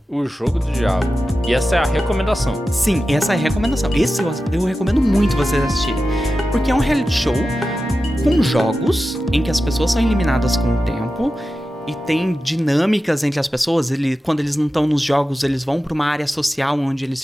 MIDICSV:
0, 0, Header, 1, 8, 480
1, 0, Start_track
1, 0, Tempo, 550459
1, 408, Time_signature, 4, 2, 24, 8
1, 12477, End_track
2, 0, Start_track
2, 0, Title_t, "Steel tongue drum"
2, 0, Program_c, 0, 114
2, 649, Note_on_c, 0, 58, 63
2, 877, Note_off_c, 0, 58, 0
2, 887, Note_on_c, 0, 60, 77
2, 1117, Note_off_c, 0, 60, 0
2, 1128, Note_on_c, 0, 65, 68
2, 1200, Note_off_c, 0, 65, 0
2, 1257, Note_on_c, 0, 70, 74
2, 1321, Note_off_c, 0, 70, 0
2, 1369, Note_on_c, 0, 72, 79
2, 1489, Note_off_c, 0, 72, 0
2, 1609, Note_on_c, 0, 70, 69
2, 2077, Note_off_c, 0, 70, 0
2, 2214, Note_on_c, 0, 65, 71
2, 2279, Note_off_c, 0, 65, 0
2, 2570, Note_on_c, 0, 55, 65
2, 2798, Note_off_c, 0, 55, 0
2, 2807, Note_on_c, 0, 58, 80
2, 3036, Note_off_c, 0, 58, 0
2, 3049, Note_on_c, 0, 62, 68
2, 3121, Note_off_c, 0, 62, 0
2, 3174, Note_on_c, 0, 67, 66
2, 3239, Note_off_c, 0, 67, 0
2, 3289, Note_on_c, 0, 70, 84
2, 3408, Note_off_c, 0, 70, 0
2, 3529, Note_on_c, 0, 67, 70
2, 3997, Note_off_c, 0, 67, 0
2, 4133, Note_on_c, 0, 62, 74
2, 4198, Note_off_c, 0, 62, 0
2, 4487, Note_on_c, 0, 56, 67
2, 4716, Note_off_c, 0, 56, 0
2, 4728, Note_on_c, 0, 60, 84
2, 4957, Note_off_c, 0, 60, 0
2, 4968, Note_on_c, 0, 63, 71
2, 5040, Note_off_c, 0, 63, 0
2, 5094, Note_on_c, 0, 68, 72
2, 5159, Note_off_c, 0, 68, 0
2, 5209, Note_on_c, 0, 72, 82
2, 5329, Note_off_c, 0, 72, 0
2, 5449, Note_on_c, 0, 68, 76
2, 5917, Note_off_c, 0, 68, 0
2, 6054, Note_on_c, 0, 63, 74
2, 6119, Note_off_c, 0, 63, 0
2, 6409, Note_on_c, 0, 55, 71
2, 6637, Note_off_c, 0, 55, 0
2, 6649, Note_on_c, 0, 58, 78
2, 6877, Note_off_c, 0, 58, 0
2, 6888, Note_on_c, 0, 60, 73
2, 6960, Note_off_c, 0, 60, 0
2, 7014, Note_on_c, 0, 63, 70
2, 7079, Note_off_c, 0, 63, 0
2, 7130, Note_on_c, 0, 67, 79
2, 7249, Note_off_c, 0, 67, 0
2, 7369, Note_on_c, 0, 63, 89
2, 7482, Note_off_c, 0, 63, 0
2, 7494, Note_on_c, 0, 60, 100
2, 7602, Note_off_c, 0, 60, 0
2, 7976, Note_on_c, 0, 70, 73
2, 8083, Note_off_c, 0, 70, 0
2, 8089, Note_on_c, 0, 58, 85
2, 8312, Note_off_c, 0, 58, 0
2, 12477, End_track
3, 0, Start_track
3, 0, Title_t, "Analog synth pad"
3, 0, Program_c, 1, 89
3, 408, Note_on_c, 1, 46, 89
3, 614, Note_on_c, 1, 65, 81
3, 885, Note_on_c, 1, 58, 85
3, 1248, Note_on_c, 1, 60, 74
3, 1285, Note_on_c, 1, 77, 80
3, 2328, Note_off_c, 1, 46, 0
3, 2507, Note_on_c, 1, 62, 80
3, 2923, Note_on_c, 1, 67, 90
3, 3100, Note_off_c, 1, 65, 0
3, 3102, Note_off_c, 1, 77, 0
3, 3103, Note_off_c, 1, 60, 0
3, 4246, Note_on_c, 1, 60, 78
3, 4247, Note_off_c, 1, 62, 0
3, 4247, Note_off_c, 1, 67, 0
3, 4798, Note_on_c, 1, 51, 101
3, 5022, Note_off_c, 1, 58, 0
3, 5118, Note_on_c, 1, 68, 80
3, 6165, Note_on_c, 1, 48, 88
3, 6169, Note_off_c, 1, 68, 0
3, 7037, Note_on_c, 1, 70, 75
3, 8087, Note_off_c, 1, 48, 0
3, 8087, Note_off_c, 1, 60, 0
3, 8088, Note_off_c, 1, 51, 0
3, 8088, Note_off_c, 1, 70, 0
3, 8092, Note_on_c, 1, 46, 81
3, 8167, Note_on_c, 1, 58, 85
3, 8241, Note_on_c, 1, 62, 79
3, 8310, Note_on_c, 1, 65, 80
3, 8386, Note_on_c, 1, 77, 82
3, 10672, Note_off_c, 1, 58, 0
3, 10673, Note_off_c, 1, 46, 0
3, 10673, Note_off_c, 1, 62, 0
3, 10673, Note_off_c, 1, 65, 0
3, 10675, Note_off_c, 1, 77, 0
3, 12477, End_track
4, 0, Start_track
4, 0, Title_t, "Cello"
4, 0, Program_c, 2, 42
4, 4256, Note_on_c, 2, 60, 97
4, 4490, Note_on_c, 2, 65, 118
4, 4503, Note_off_c, 2, 60, 0
4, 5150, Note_off_c, 2, 65, 0
4, 5150, Note_on_c, 2, 65, 75
4, 5209, Note_on_c, 2, 63, 106
4, 5222, Note_off_c, 2, 65, 0
4, 5684, Note_off_c, 2, 63, 0
4, 5689, Note_on_c, 2, 60, 93
4, 5797, Note_off_c, 2, 60, 0
4, 5932, Note_on_c, 2, 58, 102
4, 7575, Note_off_c, 2, 58, 0
4, 12477, End_track
5, 0, Start_track
5, 0, Title_t, "Harmonium"
5, 0, Program_c, 3, 20
5, 388, Note_on_c, 3, 48, 74
5, 400, Note_on_c, 3, 53, 66
5, 412, Note_on_c, 3, 58, 70
5, 423, Note_on_c, 3, 62, 80
5, 1091, Note_off_c, 3, 48, 0
5, 1097, Note_off_c, 3, 53, 0
5, 1103, Note_off_c, 3, 58, 0
5, 1108, Note_off_c, 3, 62, 0
5, 1110, Note_on_c, 3, 48, 99
5, 1121, Note_on_c, 3, 53, 91
5, 1133, Note_on_c, 3, 58, 95
5, 1143, Note_on_c, 3, 62, 111
5, 2292, Note_off_c, 3, 48, 0
5, 2297, Note_off_c, 3, 53, 0
5, 2303, Note_off_c, 3, 58, 0
5, 2308, Note_off_c, 3, 62, 0
5, 2310, Note_on_c, 3, 48, 99
5, 2321, Note_on_c, 3, 53, 92
5, 2334, Note_on_c, 3, 58, 88
5, 2344, Note_on_c, 3, 62, 104
5, 3012, Note_off_c, 3, 48, 0
5, 3017, Note_off_c, 3, 53, 0
5, 3024, Note_off_c, 3, 58, 0
5, 3029, Note_off_c, 3, 62, 0
5, 3037, Note_on_c, 3, 48, 70
5, 3044, Note_on_c, 3, 53, 64
5, 3050, Note_on_c, 3, 58, 64
5, 3055, Note_on_c, 3, 62, 76
5, 3141, Note_off_c, 3, 48, 0
5, 3144, Note_off_c, 3, 53, 0
5, 3147, Note_off_c, 3, 58, 0
5, 3150, Note_off_c, 3, 62, 0
5, 4229, Note_on_c, 3, 48, 77
5, 4240, Note_on_c, 3, 53, 67
5, 4252, Note_on_c, 3, 58, 69
5, 4263, Note_on_c, 3, 63, 83
5, 4931, Note_off_c, 3, 48, 0
5, 4937, Note_off_c, 3, 53, 0
5, 4943, Note_off_c, 3, 58, 0
5, 4945, Note_on_c, 3, 48, 104
5, 4949, Note_off_c, 3, 63, 0
5, 4957, Note_on_c, 3, 53, 98
5, 4969, Note_on_c, 3, 58, 102
5, 4981, Note_on_c, 3, 63, 117
5, 6129, Note_off_c, 3, 48, 0
5, 6135, Note_off_c, 3, 53, 0
5, 6141, Note_off_c, 3, 58, 0
5, 6147, Note_off_c, 3, 63, 0
5, 6148, Note_on_c, 3, 48, 97
5, 6158, Note_on_c, 3, 53, 92
5, 6170, Note_on_c, 3, 58, 92
5, 6182, Note_on_c, 3, 62, 107
5, 6851, Note_off_c, 3, 48, 0
5, 6856, Note_off_c, 3, 53, 0
5, 6862, Note_off_c, 3, 58, 0
5, 6868, Note_off_c, 3, 62, 0
5, 6879, Note_on_c, 3, 48, 72
5, 6886, Note_on_c, 3, 53, 64
5, 6891, Note_on_c, 3, 58, 66
5, 6896, Note_on_c, 3, 62, 80
5, 6982, Note_off_c, 3, 48, 0
5, 6985, Note_off_c, 3, 53, 0
5, 6988, Note_off_c, 3, 58, 0
5, 6990, Note_off_c, 3, 62, 0
5, 8064, Note_on_c, 3, 48, 93
5, 8082, Note_on_c, 3, 53, 79
5, 8099, Note_on_c, 3, 58, 86
5, 8117, Note_on_c, 3, 62, 102
5, 10659, Note_off_c, 3, 48, 0
5, 10668, Note_off_c, 3, 53, 0
5, 10676, Note_off_c, 3, 58, 0
5, 10685, Note_off_c, 3, 62, 0
5, 12477, End_track
6, 0, Start_track
6, 0, Title_t, "Analog synth bass"
6, 0, Program_c, 4, 38
6, 409, Note_on_c, 4, 34, 92
6, 1081, Note_off_c, 4, 34, 0
6, 1129, Note_on_c, 4, 34, 83
6, 1561, Note_off_c, 4, 34, 0
6, 1608, Note_on_c, 4, 34, 83
6, 2040, Note_off_c, 4, 34, 0
6, 2088, Note_on_c, 4, 32, 94
6, 2182, Note_off_c, 4, 32, 0
6, 2455, Note_on_c, 4, 31, 85
6, 2539, Note_off_c, 4, 31, 0
6, 3047, Note_on_c, 4, 31, 92
6, 3480, Note_off_c, 4, 31, 0
6, 4247, Note_on_c, 4, 32, 92
6, 4920, Note_off_c, 4, 32, 0
6, 4967, Note_on_c, 4, 32, 87
6, 5400, Note_off_c, 4, 32, 0
6, 5447, Note_on_c, 4, 32, 90
6, 5880, Note_off_c, 4, 32, 0
6, 5926, Note_on_c, 4, 27, 91
6, 6020, Note_off_c, 4, 27, 0
6, 6294, Note_on_c, 4, 36, 91
6, 6378, Note_off_c, 4, 36, 0
6, 6889, Note_on_c, 4, 36, 86
6, 7321, Note_off_c, 4, 36, 0
6, 8090, Note_on_c, 4, 34, 85
6, 9494, Note_off_c, 4, 34, 0
6, 12477, End_track
7, 0, Start_track
7, 0, Title_t, "Darbuka"
7, 531, Note_on_c, 9, 63, 58
7, 618, Note_off_c, 9, 63, 0
7, 640, Note_on_c, 9, 62, 66
7, 728, Note_off_c, 9, 62, 0
7, 764, Note_on_c, 9, 64, 84
7, 852, Note_off_c, 9, 64, 0
7, 1115, Note_on_c, 9, 63, 60
7, 1127, Note_on_c, 9, 62, 67
7, 1202, Note_off_c, 9, 63, 0
7, 1215, Note_off_c, 9, 62, 0
7, 1492, Note_on_c, 9, 62, 59
7, 1580, Note_off_c, 9, 62, 0
7, 2087, Note_on_c, 9, 62, 67
7, 2091, Note_on_c, 9, 64, 78
7, 2174, Note_off_c, 9, 62, 0
7, 2178, Note_off_c, 9, 64, 0
7, 2572, Note_on_c, 9, 62, 62
7, 2659, Note_off_c, 9, 62, 0
7, 2691, Note_on_c, 9, 64, 91
7, 2778, Note_off_c, 9, 64, 0
7, 3053, Note_on_c, 9, 63, 62
7, 3054, Note_on_c, 9, 62, 63
7, 3140, Note_off_c, 9, 63, 0
7, 3142, Note_off_c, 9, 62, 0
7, 3523, Note_on_c, 9, 64, 92
7, 3524, Note_on_c, 9, 63, 66
7, 3526, Note_on_c, 9, 62, 62
7, 3610, Note_off_c, 9, 64, 0
7, 3612, Note_off_c, 9, 63, 0
7, 3613, Note_off_c, 9, 62, 0
7, 4133, Note_on_c, 9, 62, 37
7, 4220, Note_off_c, 9, 62, 0
7, 4374, Note_on_c, 9, 63, 56
7, 4461, Note_off_c, 9, 63, 0
7, 4490, Note_on_c, 9, 62, 59
7, 4577, Note_off_c, 9, 62, 0
7, 4617, Note_on_c, 9, 64, 93
7, 4704, Note_off_c, 9, 64, 0
7, 4964, Note_on_c, 9, 62, 65
7, 4967, Note_on_c, 9, 63, 66
7, 5051, Note_off_c, 9, 62, 0
7, 5054, Note_off_c, 9, 63, 0
7, 5330, Note_on_c, 9, 62, 54
7, 5417, Note_off_c, 9, 62, 0
7, 5926, Note_on_c, 9, 62, 61
7, 5927, Note_on_c, 9, 64, 93
7, 6014, Note_off_c, 9, 62, 0
7, 6014, Note_off_c, 9, 64, 0
7, 6415, Note_on_c, 9, 62, 63
7, 6502, Note_off_c, 9, 62, 0
7, 6535, Note_on_c, 9, 64, 81
7, 6622, Note_off_c, 9, 64, 0
7, 6878, Note_on_c, 9, 62, 58
7, 6887, Note_on_c, 9, 63, 61
7, 6965, Note_off_c, 9, 62, 0
7, 6974, Note_off_c, 9, 63, 0
7, 7366, Note_on_c, 9, 62, 55
7, 7369, Note_on_c, 9, 64, 82
7, 7374, Note_on_c, 9, 63, 56
7, 7453, Note_off_c, 9, 62, 0
7, 7456, Note_off_c, 9, 64, 0
7, 7462, Note_off_c, 9, 63, 0
7, 7496, Note_on_c, 9, 63, 35
7, 7583, Note_off_c, 9, 63, 0
7, 7738, Note_on_c, 9, 62, 34
7, 7826, Note_off_c, 9, 62, 0
7, 7976, Note_on_c, 9, 62, 39
7, 7979, Note_on_c, 9, 63, 62
7, 8063, Note_off_c, 9, 62, 0
7, 8066, Note_off_c, 9, 63, 0
7, 12477, End_track
8, 0, Start_track
8, 0, Title_t, "Drums"
8, 408, Note_on_c, 9, 36, 111
8, 409, Note_on_c, 9, 82, 40
8, 495, Note_off_c, 9, 36, 0
8, 496, Note_off_c, 9, 82, 0
8, 536, Note_on_c, 9, 82, 28
8, 623, Note_off_c, 9, 82, 0
8, 650, Note_on_c, 9, 82, 71
8, 737, Note_off_c, 9, 82, 0
8, 776, Note_on_c, 9, 82, 32
8, 864, Note_off_c, 9, 82, 0
8, 887, Note_on_c, 9, 37, 78
8, 888, Note_on_c, 9, 82, 43
8, 974, Note_off_c, 9, 37, 0
8, 976, Note_off_c, 9, 82, 0
8, 1017, Note_on_c, 9, 82, 27
8, 1104, Note_off_c, 9, 82, 0
8, 1128, Note_on_c, 9, 36, 91
8, 1130, Note_on_c, 9, 82, 74
8, 1216, Note_off_c, 9, 36, 0
8, 1217, Note_off_c, 9, 82, 0
8, 1255, Note_on_c, 9, 75, 73
8, 1256, Note_on_c, 9, 82, 31
8, 1342, Note_off_c, 9, 75, 0
8, 1343, Note_off_c, 9, 82, 0
8, 1370, Note_on_c, 9, 82, 39
8, 1457, Note_off_c, 9, 82, 0
8, 1610, Note_on_c, 9, 82, 73
8, 1698, Note_off_c, 9, 82, 0
8, 1736, Note_on_c, 9, 37, 74
8, 1736, Note_on_c, 9, 75, 60
8, 1738, Note_on_c, 9, 82, 32
8, 1824, Note_off_c, 9, 37, 0
8, 1824, Note_off_c, 9, 75, 0
8, 1825, Note_off_c, 9, 82, 0
8, 1850, Note_on_c, 9, 82, 40
8, 1937, Note_off_c, 9, 82, 0
8, 2090, Note_on_c, 9, 82, 75
8, 2177, Note_off_c, 9, 82, 0
8, 2216, Note_on_c, 9, 82, 32
8, 2304, Note_off_c, 9, 82, 0
8, 2328, Note_on_c, 9, 36, 112
8, 2331, Note_on_c, 9, 82, 44
8, 2415, Note_off_c, 9, 36, 0
8, 2418, Note_off_c, 9, 82, 0
8, 2456, Note_on_c, 9, 82, 29
8, 2543, Note_off_c, 9, 82, 0
8, 2567, Note_on_c, 9, 36, 61
8, 2571, Note_on_c, 9, 82, 77
8, 2654, Note_off_c, 9, 36, 0
8, 2658, Note_off_c, 9, 82, 0
8, 2699, Note_on_c, 9, 82, 32
8, 2786, Note_off_c, 9, 82, 0
8, 2809, Note_on_c, 9, 37, 76
8, 2811, Note_on_c, 9, 82, 45
8, 2896, Note_off_c, 9, 37, 0
8, 2898, Note_off_c, 9, 82, 0
8, 2938, Note_on_c, 9, 82, 31
8, 3026, Note_off_c, 9, 82, 0
8, 3047, Note_on_c, 9, 36, 96
8, 3052, Note_on_c, 9, 82, 79
8, 3134, Note_off_c, 9, 36, 0
8, 3139, Note_off_c, 9, 82, 0
8, 3178, Note_on_c, 9, 75, 76
8, 3180, Note_on_c, 9, 82, 34
8, 3265, Note_off_c, 9, 75, 0
8, 3267, Note_off_c, 9, 82, 0
8, 3292, Note_on_c, 9, 82, 43
8, 3380, Note_off_c, 9, 82, 0
8, 3415, Note_on_c, 9, 75, 57
8, 3502, Note_off_c, 9, 75, 0
8, 3531, Note_on_c, 9, 82, 82
8, 3618, Note_off_c, 9, 82, 0
8, 3655, Note_on_c, 9, 37, 78
8, 3657, Note_on_c, 9, 82, 32
8, 3742, Note_off_c, 9, 37, 0
8, 3744, Note_off_c, 9, 82, 0
8, 3772, Note_on_c, 9, 82, 43
8, 3859, Note_off_c, 9, 82, 0
8, 3893, Note_on_c, 9, 36, 107
8, 3980, Note_off_c, 9, 36, 0
8, 4011, Note_on_c, 9, 82, 75
8, 4098, Note_off_c, 9, 82, 0
8, 4137, Note_on_c, 9, 82, 34
8, 4224, Note_off_c, 9, 82, 0
8, 4247, Note_on_c, 9, 36, 125
8, 4250, Note_on_c, 9, 82, 45
8, 4334, Note_off_c, 9, 36, 0
8, 4338, Note_off_c, 9, 82, 0
8, 4377, Note_on_c, 9, 82, 30
8, 4464, Note_off_c, 9, 82, 0
8, 4490, Note_on_c, 9, 82, 79
8, 4577, Note_off_c, 9, 82, 0
8, 4615, Note_on_c, 9, 82, 33
8, 4702, Note_off_c, 9, 82, 0
8, 4727, Note_on_c, 9, 37, 78
8, 4729, Note_on_c, 9, 82, 47
8, 4814, Note_off_c, 9, 37, 0
8, 4816, Note_off_c, 9, 82, 0
8, 4855, Note_on_c, 9, 82, 29
8, 4942, Note_off_c, 9, 82, 0
8, 4967, Note_on_c, 9, 36, 96
8, 4968, Note_on_c, 9, 82, 74
8, 5054, Note_off_c, 9, 36, 0
8, 5055, Note_off_c, 9, 82, 0
8, 5093, Note_on_c, 9, 75, 75
8, 5095, Note_on_c, 9, 82, 34
8, 5181, Note_off_c, 9, 75, 0
8, 5182, Note_off_c, 9, 82, 0
8, 5209, Note_on_c, 9, 82, 43
8, 5296, Note_off_c, 9, 82, 0
8, 5448, Note_on_c, 9, 82, 77
8, 5535, Note_off_c, 9, 82, 0
8, 5573, Note_on_c, 9, 37, 74
8, 5573, Note_on_c, 9, 75, 55
8, 5575, Note_on_c, 9, 82, 34
8, 5661, Note_off_c, 9, 37, 0
8, 5661, Note_off_c, 9, 75, 0
8, 5662, Note_off_c, 9, 82, 0
8, 5688, Note_on_c, 9, 82, 44
8, 5775, Note_off_c, 9, 82, 0
8, 5926, Note_on_c, 9, 82, 75
8, 6013, Note_off_c, 9, 82, 0
8, 6053, Note_on_c, 9, 82, 33
8, 6140, Note_off_c, 9, 82, 0
8, 6168, Note_on_c, 9, 36, 125
8, 6169, Note_on_c, 9, 82, 41
8, 6255, Note_off_c, 9, 36, 0
8, 6256, Note_off_c, 9, 82, 0
8, 6295, Note_on_c, 9, 82, 29
8, 6382, Note_off_c, 9, 82, 0
8, 6408, Note_on_c, 9, 36, 59
8, 6409, Note_on_c, 9, 82, 78
8, 6495, Note_off_c, 9, 36, 0
8, 6496, Note_off_c, 9, 82, 0
8, 6535, Note_on_c, 9, 82, 33
8, 6622, Note_off_c, 9, 82, 0
8, 6646, Note_on_c, 9, 37, 78
8, 6648, Note_on_c, 9, 82, 46
8, 6733, Note_off_c, 9, 37, 0
8, 6735, Note_off_c, 9, 82, 0
8, 6775, Note_on_c, 9, 82, 30
8, 6862, Note_off_c, 9, 82, 0
8, 6887, Note_on_c, 9, 82, 73
8, 6888, Note_on_c, 9, 36, 100
8, 6974, Note_off_c, 9, 82, 0
8, 6976, Note_off_c, 9, 36, 0
8, 7012, Note_on_c, 9, 75, 68
8, 7014, Note_on_c, 9, 82, 32
8, 7100, Note_off_c, 9, 75, 0
8, 7101, Note_off_c, 9, 82, 0
8, 7130, Note_on_c, 9, 82, 43
8, 7217, Note_off_c, 9, 82, 0
8, 7253, Note_on_c, 9, 75, 55
8, 7340, Note_off_c, 9, 75, 0
8, 7368, Note_on_c, 9, 82, 84
8, 7456, Note_off_c, 9, 82, 0
8, 7495, Note_on_c, 9, 37, 75
8, 7497, Note_on_c, 9, 82, 34
8, 7583, Note_off_c, 9, 37, 0
8, 7584, Note_off_c, 9, 82, 0
8, 7611, Note_on_c, 9, 82, 45
8, 7699, Note_off_c, 9, 82, 0
8, 7736, Note_on_c, 9, 36, 113
8, 7823, Note_off_c, 9, 36, 0
8, 7850, Note_on_c, 9, 82, 79
8, 7937, Note_off_c, 9, 82, 0
8, 7978, Note_on_c, 9, 82, 33
8, 8065, Note_off_c, 9, 82, 0
8, 8089, Note_on_c, 9, 36, 109
8, 8176, Note_off_c, 9, 36, 0
8, 12477, End_track
0, 0, End_of_file